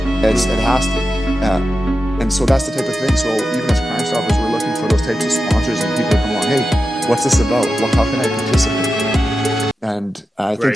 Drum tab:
HH |----------------|x-xxx-xxx-xxx-xx|x-xxx-xxx-xxx-xx|x-xxx-xxx-xxx-xx|
BD |----------------|o---o---o---o---|o---o---o---o---|o---o---o---o---|